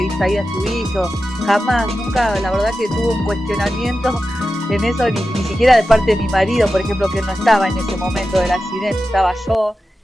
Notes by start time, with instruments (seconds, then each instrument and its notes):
Already playing: 808-style bass B1, tine electric piano D#3 F#3 B3 D#4, synth bell B5
0.10 violin section A#5, cross-stick, closed hi-hat
0.20 808-style bass B1
0.28 violin section B5, closed hi-hat
0.38 808-style bass F#2
0.47 violin section C#6, closed hi-hat
0.53 808-style bass B1, closed hi-hat
0.60 closed hi-hat
0.66 violin section D#6, snare
0.85 808-style bass B1, closed hi-hat
1.04 808-style bass D#2, violin section C#6, synth bell D#6, closed hi-hat
1.10 808-style bass B1, closed hi-hat
1.16 closed hi-hat
1.22 violin section B5, synth bell F#6, closed hi-hat
1.28 closed hi-hat
1.35 tine electric piano G#3, closed hi-hat
1.40 tine electric piano A#3 B3 D#4, violin section C#6, synth bell D#6, closed hi-hat
1.47 closed hi-hat
1.53 closed hi-hat
1.60 violin section B5, closed hi-hat
1.70 808-style bass G#1, closed hi-hat
1.79 violin section C#6, closed hi-hat
1.88 cross-stick
1.97 violin section D#6, closed hi-hat
2.04 808-style bass G#1, closed hi-hat
2.10 closed hi-hat
2.16 violin section B5, snare
2.22 closed hi-hat
2.28 closed hi-hat
2.35 808-style bass G#1, snare
2.53 808-style bass G#1, synth bell C#6, closed hi-hat
2.60 closed hi-hat
2.66 closed hi-hat
2.72 synth bell B5, closed hi-hat, open hi-hat
2.78 closed hi-hat
2.85 closed hi-hat
2.89 808-style bass B1, tine electric piano D#3 F#3 B3 D#4, synth bell B5, violin section B5, closed hi-hat
2.97 closed hi-hat
3.03 closed hi-hat
3.10 violin section A#5, closed hi-hat
3.20 808-style bass B1
3.29 violin section B5, closed hi-hat
3.47 violin section C#6, closed hi-hat
3.54 808-style bass B1, closed hi-hat
3.60 closed hi-hat
3.66 violin section D#6, snare
3.85 808-style bass B1, closed hi-hat
4.03 808-style bass C#2, violin section C#6, synth bell D#6, closed hi-hat
4.10 808-style bass B1, closed hi-hat
4.16 closed hi-hat
4.22 violin section B5, synth bell F#6, closed hi-hat
4.28 808-style bass D#2, closed hi-hat
4.35 closed hi-hat
4.39 tine electric piano E3 G#3 C#4 D#4, violin section C#6, synth bell D#6, closed hi-hat
4.47 closed hi-hat
4.54 closed hi-hat
4.60 violin section B5, closed hi-hat
4.70 808-style bass C#2
4.79 violin section C#6, closed hi-hat
4.97 violin section D#6, closed hi-hat
5.07 808-style bass G#2
5.16 violin section C#6, snare
5.35 808-style bass C#2, snare
5.45 snare
5.53 808-style bass C#2, closed hi-hat
5.63 closed hi-hat
5.72 cross-stick, open hi-hat
5.89 808-style bass B1, tine electric piano D#3 F#3 B3 D#4, violin section B5, synth bell B5, closed hi-hat
6.10 violin section A#5, closed hi-hat
6.20 808-style bass B1
6.28 violin section B5, closed hi-hat
6.38 808-style bass F#2
6.47 violin section C#6, closed hi-hat
6.54 808-style bass B1, closed hi-hat
6.60 closed hi-hat
6.66 violin section D#6, snare
6.85 808-style bass B1, closed hi-hat
7.03 808-style bass D#2, violin section C#6, synth bell D#6, closed hi-hat
7.10 808-style bass B1, closed hi-hat
7.16 closed hi-hat
7.22 violin section B5, synth bell F#6, closed hi-hat
7.28 closed hi-hat
7.35 tine electric piano G#3, closed hi-hat
7.40 tine electric piano A#3 B3 D#4, violin section C#6, synth bell D#6, closed hi-hat
7.47 closed hi-hat
7.54 closed hi-hat
7.60 violin section B5, closed hi-hat
7.70 808-style bass G#1, closed hi-hat
7.79 violin section C#6, closed hi-hat
7.89 cross-stick
7.97 violin section D#6, closed hi-hat
8.04 808-style bass G#1, closed hi-hat
8.10 closed hi-hat
8.16 violin section B5, snare
8.22 closed hi-hat
8.29 closed hi-hat
8.35 808-style bass G#1, snare
8.45 snare
8.54 synth bell C#6
8.72 synth bell B5
8.91 808-style bass B1, violin section B4, closed hi-hat
8.97 closed hi-hat
9.04 closed hi-hat
9.10 violin section A#4
9.28 violin section B4
9.47 808-style bass B1, violin section C#5